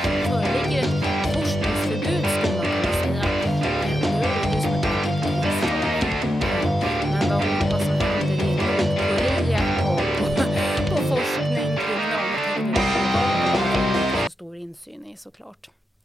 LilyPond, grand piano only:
\new Staff \with { instrumentName = "Grand piano" } { \clef bass \time 4/4 \key g \minor \tempo 4 = 151 g,,8 g,,8 d,,4 g,,8 g,,8 g,,8 g,,8 | g,,4 g,,8 g,,8 g,,8 g,,8 f,,8 f,,8 | g,,8 g,,8 d,,4 g,,8 g,,8 g,,8 g,,8 | g,,4 g,,8 g,,8 ees,8 ees,8 d,8 d,8 |
g,,8 g,,8 d,,4 g,,8 g,,8 g,,8 g,,8 | g,,4 g,,8 g,,8 g,,8 g,,8 f,,8 f,,8 | g,,8 g,,8 d,,4 g,,8 g,,8 g,,8 f,8 | r1 |
c,8 c,8 g,,8 f,8 c,8 c,8 c,8 bes,,8 | }